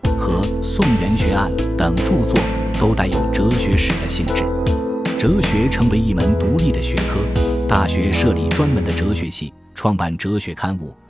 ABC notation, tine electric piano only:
X:1
M:4/4
L:1/8
Q:"Swing 16ths" 1/4=78
K:Am
V:1 name="Tine electric piano"
[CEAB]3 [CEAB]2 [CEAc]3 | [CEAB]3 [CEAB]4- [CEAB] | [B,E^GB]3 [B,EGB]2 [B,EGd]3 |]